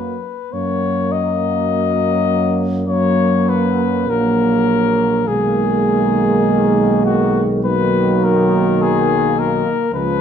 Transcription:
Already playing: tuba F#2, trombone section F#3, french horn section A#3, cornet B4
0.52 tuba F#2, trombone section F#3, french horn section A#3, cornet C#5
1.12 cornet D#5
2.87 trombone section F#3, french horn section A#3, euphonium A#3, cornet C#5
3.49 cornet B4
4.07 tuba A#1, trombone section F#3, french horn section A#3, cornet A#4
5.27 tuba B1, trombone section D#3, euphonium G#3, french horn section A#3, cornet G#4
7.05 cornet F#4
7.63 trombone section D#3, euphonium F#3, french horn section A#3, cornet B4
8.24 cornet A#4
8.82 cornet G#4
9.39 cornet A#4
9.91 tuba C#2, trombone section F3, euphonium F3, french horn section G#3, cornet B4

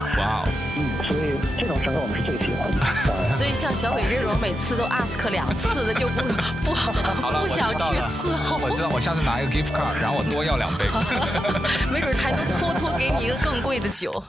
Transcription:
Already playing: overdriven electric guitar D3 A3 D4, distorted electric guitar D3 D4 F#4, tonewheel organ A3 D4 F#4 D5, lead electric guitar F#5
0.14 picked electric bass D2, distorted electric guitar A3, kick, closed hi-hat
0.45 picked electric bass E1, overdriven electric guitar C3 G3 C4, distorted electric guitar E3, tonewheel organ C4 E4 G4 E5, lead electric guitar G5, kick, crash, cowbell
0.77 picked electric bass E1, distorted electric guitar G3, lead electric guitar G5, closed hi-hat, cowbell
1.11 picked electric bass E1, distorted electric guitar E3, snare, closed hi-hat, tambourine, cowbell
1.43 picked electric bass E1, overdriven electric guitar C3 G3 C4, distorted electric guitar C4, lead electric guitar A5, kick, closed hi-hat
1.75 picked electric bass E1, distorted electric guitar E4, lead electric guitar G5, kick, closed hi-hat, cowbell
2.08 picked electric bass E1, distorted electric guitar C4, closed hi-hat, cowbell
2.40 picked electric bass E1, overdriven electric guitar C3 G3 C4, distorted electric guitar E3, snare, closed hi-hat, tambourine, cowbell
2.46 lead electric guitar G5
2.72 picked electric bass E1, distorted electric guitar G3, lead electric guitar E5, kick, closed hi-hat
3.03 picked electric bass E1, overdriven electric guitar C3, distorted electric guitar E3, tonewheel organ E4 G4 C5 E5, kick, closed hi-hat, cowbell
3.08 overdriven electric guitar G3 C4, lead electric guitar E5
3.38 picked electric bass E1, distorted electric guitar G3, closed hi-hat, cowbell
3.46 lead electric guitar C5
3.70 picked electric bass E1, distorted electric guitar E3, lead electric guitar E5, snare, closed hi-hat, tambourine, cowbell
4.02 picked electric bass E1, overdriven electric guitar C3 G3 C4, distorted electric guitar C4, kick, closed hi-hat
4.07 lead electric guitar D5
4.34 picked electric bass E1, distorted electric guitar E4, kick, closed hi-hat, cowbell
4.67 distorted electric guitar C4, closed hi-hat, cowbell
4.74 lead electric guitar E5
4.99 picked electric bass E1, overdriven electric guitar C3 G3 C4, distorted electric guitar E3, snare, closed hi-hat, tambourine, cowbell
5.18 lead electric guitar D5
5.32 picked electric bass E1, distorted electric guitar G3, snare
5.49 floor tom
5.64 picked electric bass E1, overdriven electric guitar E2 B2 E3, distorted electric guitar E3, tonewheel organ B3 E4 E5, kick, closed hi-hat, cowbell, crash
5.68 lead electric guitar G5
5.98 picked electric bass E1, distorted electric guitar G3, closed hi-hat, cowbell
6.02 lead electric guitar G5
6.29 picked electric bass E1, distorted electric guitar E3, snare, closed hi-hat, tambourine, cowbell
6.62 picked electric bass E1, overdriven electric guitar E2 B2 E3, distorted electric guitar B3, lead electric guitar A5, kick, closed hi-hat
6.95 picked electric bass E1, distorted electric guitar E4, lead electric guitar G5, kick, closed hi-hat, cowbell
7.28 picked electric bass E1, distorted electric guitar B3, closed hi-hat, cowbell
7.60 picked electric bass E1, overdriven electric guitar E2 B2 E3, distorted electric guitar E3, snare, closed hi-hat, tambourine, cowbell
7.64 lead electric guitar G5
7.92 picked electric bass D2, overdriven electric guitar D3 A3 D4, distorted electric guitar D3, tonewheel organ A3 D4 F#4 D5, lead electric guitar E5, kick, closed hi-hat
8.25 picked electric bass D2, distorted electric guitar D3, closed hi-hat, cowbell
8.30 lead electric guitar F#5
8.58 picked electric bass D2, distorted electric guitar A3, lead electric guitar A5, closed hi-hat, cowbell
8.90 picked electric bass D2, overdriven electric guitar D3 A3 D4, distorted electric guitar D3, lead electric guitar B5, snare, closed hi-hat, tambourine, cowbell
9.22 picked electric bass D2, distorted electric guitar D4, lead electric guitar A5, kick, closed hi-hat
9.55 picked electric bass D2, distorted electric guitar F#4, kick, closed hi-hat, cowbell
9.87 overdriven electric guitar D3 A3 D4, distorted electric guitar D4, closed hi-hat, cowbell
9.92 lead electric guitar A5
10.19 picked electric bass D2, distorted electric guitar D3, snare, closed hi-hat, tambourine, cowbell
10.36 lead electric guitar G5
10.51 picked electric bass D2, distorted electric guitar A3, kick, closed hi-hat
10.83 picked electric bass E1, overdriven electric guitar C3 G3 C4, distorted electric guitar E3, tonewheel organ C4 E4 G4 E5, kick, cowbell, crash
10.90 lead electric guitar E5
11.16 picked electric bass E1, distorted electric guitar G3, closed hi-hat, cowbell
11.24 lead electric guitar D5
11.49 picked electric bass E1, distorted electric guitar E3, snare, closed hi-hat, tambourine, cowbell
11.80 picked electric bass E1, overdriven electric guitar C3 G3 C4, distorted electric guitar C4, lead electric guitar G5, kick, closed hi-hat
12.12 picked electric bass E1, distorted electric guitar E4, kick, closed hi-hat, cowbell
12.45 picked electric bass E1, distorted electric guitar C4, closed hi-hat, cowbell
12.77 picked electric bass E1, overdriven electric guitar C3 G3 C4, distorted electric guitar E3, snare, closed hi-hat, tambourine, cowbell
13.09 picked electric bass E1, distorted electric guitar G3, kick, closed hi-hat
13.41 picked electric bass E1, overdriven electric guitar C3 G3 C4, tonewheel organ C4 E4 G4 E5, kick, closed hi-hat, cowbell
13.45 distorted electric guitar E3
13.75 picked electric bass E1, distorted electric guitar G3, closed hi-hat, cowbell

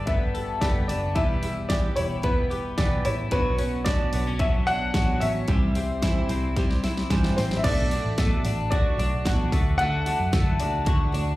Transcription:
Already playing: picked electric bass G1, clean electric guitar G3 D4 A4
0.06 steel-string acoustic guitar A3 D4 G4, clean electric guitar B3, upright piano E5, kick, closed hi-hat
0.10 steel-string acoustic guitar B4
0.34 steel-string acoustic guitar D4 G4 B4, clean electric guitar A4, open hi-hat
0.61 picked electric bass F#1, steel-string acoustic guitar G3 A3 D4 G4 B4, clean electric guitar B3, upright piano D5, kick, snare, closed hi-hat
0.88 picked electric bass F#1, steel-string acoustic guitar D4 G4 B4, upright piano D5, open hi-hat
1.15 picked electric bass E1, steel-string acoustic guitar E3 B3 E4 G4 B4, clean electric guitar G3, upright piano E5, kick, closed hi-hat
1.42 steel-string acoustic guitar E4 G4 B4, open hi-hat
1.69 steel-string acoustic guitar E3 B3 E4 G4 B4, upright piano D5, kick, snare, closed hi-hat
1.96 picked electric bass E1, steel-string acoustic guitar E4 G4 B4, upright piano C#5, open hi-hat
2.22 steel-string acoustic guitar B3 E4 G4 B4, upright piano B4, kick, closed hi-hat
2.50 steel-string acoustic guitar E4 G4 B4, open hi-hat
2.78 picked electric bass B1, steel-string acoustic guitar E3 B3 E4 G4 B4, upright piano D5, kick, snare, closed hi-hat
3.05 picked electric bass A1, steel-string acoustic guitar E4 G4 B4, upright piano C#5, open hi-hat
3.31 picked electric bass B1, steel-string acoustic guitar B2 F#3 B3 D4 F#4 C#5, upright piano B4, kick, closed hi-hat
3.58 steel-string acoustic guitar B3 D4 F#4 C#5, clean electric guitar C#4, open hi-hat
3.84 steel-string acoustic guitar B2 F#3 B3 D4 F#4 C#5, upright piano D5, kick, snare, closed hi-hat
4.13 picked electric bass B1, steel-string acoustic guitar B3 D4 F#4 C#5, open hi-hat
4.27 clean electric guitar C#4
4.39 clean electric guitar F#3, steel-string acoustic guitar B3 D4 F#4 C#5, upright piano E5, kick, closed hi-hat
4.67 steel-string acoustic guitar B3 D4 F#4 C#5, upright piano F#5, open hi-hat
4.94 picked electric bass A1, steel-string acoustic guitar B2 F#3 B3 D4 F#4 C#5, kick, snare, closed hi-hat
5.20 picked electric bass A1, steel-string acoustic guitar B3 D4 F#4 C#5, clean electric guitar C#4, upright piano E5, open hi-hat
5.47 picked electric bass C2, steel-string acoustic guitar C3 E3 G3 C4 E4 C5, kick, closed hi-hat
5.75 steel-string acoustic guitar G3 C4 E4 C5, open hi-hat
6.02 steel-string acoustic guitar C3 E3 G3 C4 E4 C5, kick, snare, closed hi-hat
6.28 picked electric bass C2, steel-string acoustic guitar G3 C4 E4 C5, open hi-hat
6.56 steel-string acoustic guitar G3 C4 E4 C5, kick, snare, closed hi-hat
6.71 snare
6.83 steel-string acoustic guitar G3 C4 E4 C5, snare, open hi-hat
6.97 snare
7.10 picked electric bass G2, steel-string acoustic guitar C3 E3 G3 C4 E4 C5, kick, snare, closed hi-hat
7.24 snare
7.37 picked electric bass A1, steel-string acoustic guitar G3 C4 E4 C5, upright piano C5, snare, open hi-hat
7.51 snare
7.57 upright piano E5
7.64 picked electric bass B1, steel-string acoustic guitar B2 F#3 A3 D4 F#4, upright piano D5, kick, closed hi-hat, crash
7.91 steel-string acoustic guitar A3 D4 F#4, open hi-hat
8.05 picked electric bass A1
8.17 steel-string acoustic guitar B2 F#3 A3 D4 F#4, kick, snare, closed hi-hat
8.44 picked electric bass A1, steel-string acoustic guitar A3 D4 F#4, open hi-hat
8.70 steel-string acoustic guitar F#3 A3 D4 F#4, upright piano D5, kick, closed hi-hat
8.98 picked electric bass B1, steel-string acoustic guitar A3 D4 F#4, open hi-hat
9.25 picked electric bass A1, steel-string acoustic guitar B2 F#3 A3 D4 F#4, kick, snare, closed hi-hat
9.52 picked electric bass D2, steel-string acoustic guitar A3 D4 F#4, kick, open hi-hat
9.78 picked electric bass D2, steel-string acoustic guitar D3 A3 D4 F#4, upright piano F#5, closed hi-hat
10.06 steel-string acoustic guitar A3 D4 F#4, open hi-hat
10.20 picked electric bass F#2
10.32 steel-string acoustic guitar D3 A3 D4 F#4, kick, snare, closed hi-hat
10.59 picked electric bass C#2, steel-string acoustic guitar A3 D4 F#4, open hi-hat
10.85 steel-string acoustic guitar D3 A3 D4 F#4, kick, closed hi-hat
11.12 picked electric bass D2, steel-string acoustic guitar A3 D4 F#4, open hi-hat

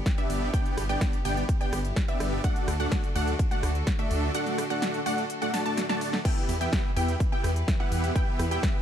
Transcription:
Already playing: string section B3 D4 G4
0.06 kick, snare, closed hi-hat
0.18 supersaw synth B3 D4 G4 D5 E5, synth pluck E5, closed hi-hat
0.30 detuned saw bass G1, open hi-hat, ride
0.54 supersaw synth B3 D4 G4 D5 G5, string section E4, synth pluck G5, kick, closed hi-hat
0.66 closed hi-hat
0.77 detuned saw bass G1, cross-stick, open hi-hat, ride
0.89 supersaw synth B3 D4 G4 D5 G5, synth pluck G5, closed hi-hat
1.01 kick, snare, closed hi-hat
1.13 closed hi-hat
1.25 detuned saw bass G1, supersaw synth B3 D4 G4 D5 G5, synth pluck G5, open hi-hat, ride
1.37 closed hi-hat
1.49 kick, closed hi-hat
1.61 supersaw synth B3 D4 G4 D5 G5, synth pluck G5, closed hi-hat
1.73 detuned saw bass G1, cross-stick, open hi-hat, ride
1.85 closed hi-hat
1.96 kick, snare, closed hi-hat
2.08 supersaw synth B3 D4 G4 D5 E5, synth pluck E5, closed hi-hat
2.20 detuned saw bass G1, cross-stick, open hi-hat, ride
2.44 string section D3 D4 F#4 A4, supersaw synth A3 D4 F#4 D5 F#5, synth pluck F#5, kick, closed hi-hat
2.56 closed hi-hat
2.68 detuned saw bass D2, cross-stick, open hi-hat, ride
2.80 supersaw synth A3 D4 F#4 D5 F#5, synth pluck F#5, closed hi-hat
2.92 kick, snare, closed hi-hat
3.04 closed hi-hat
3.15 detuned saw bass D2, supersaw synth A3 D4 F#4 D5 F#5, synth pluck F#5, open hi-hat, ride
3.27 closed hi-hat
3.39 kick, closed hi-hat
3.51 supersaw synth A3 D4 F#4 D5 F#5, synth pluck F#5, closed hi-hat
3.63 detuned saw bass D2, cross-stick, open hi-hat, ride
3.75 closed hi-hat
3.87 kick, snare, closed hi-hat
3.99 supersaw synth A3 D4 F#4 D5 E5, synth pluck E5, closed hi-hat
4.11 detuned saw bass D2, open hi-hat, ride
4.35 supersaw synth A3 D4 F#4 D5 F#5, synth pluck F#5, closed hi-hat
4.46 snare, closed hi-hat
4.58 cross-stick, open hi-hat, ride
4.70 supersaw synth A3 D4 F#4 D5 F#5, synth pluck F#5, closed hi-hat
4.82 snare, closed hi-hat
4.94 closed hi-hat
5.06 supersaw synth A3 D4 F#4 D5 F#5, synth pluck F#5, open hi-hat, ride
5.18 closed hi-hat
5.30 closed hi-hat
5.42 supersaw synth A3 D4 F#4 D5 F#5, synth pluck F#5, closed hi-hat
5.54 supersaw synth A3 D4 F#4 D5 A5, synth pluck A5, snare, open hi-hat, ride
5.66 supersaw synth A3 D4 F#4 D5 A5, synth pluck A5, closed hi-hat
5.78 snare, closed hi-hat
5.89 supersaw synth A3 D4 F#4 D5 A5, synth pluck A5, snare, closed hi-hat
6.01 open hi-hat, ride
6.13 snare
6.25 string section E3 E4 G4 B4, supersaw synth B3 E4 G4 E5 G5, synth pluck G5, kick, closed hi-hat, crash
6.49 detuned saw bass E2, open hi-hat, ride
6.61 supersaw synth B3 E4 G4 E5 G5, synth pluck G5, closed hi-hat
6.73 kick, snare, closed hi-hat
6.96 detuned saw bass E2, supersaw synth B3 E4 G4 E5 G5, synth pluck G5, open hi-hat, ride
7.08 closed hi-hat
7.20 kick, closed hi-hat
7.32 supersaw synth B3 E4 G4 E5 G5, synth pluck G5
7.44 detuned saw bass E2, cross-stick, open hi-hat, ride
7.56 closed hi-hat
7.68 kick, snare, closed hi-hat
7.80 supersaw synth B3 E4 G4 E5 F#5, synth pluck F#5
7.92 detuned saw bass E2, open hi-hat, ride
8.04 closed hi-hat
8.16 supersaw synth B3 E4 G4 E5 G5, synth pluck G5, kick, closed hi-hat
8.39 detuned saw bass E2, cross-stick, open hi-hat, ride
8.51 supersaw synth B3 E4 G4 E5 G5, synth pluck G5, closed hi-hat
8.63 kick, snare, closed hi-hat

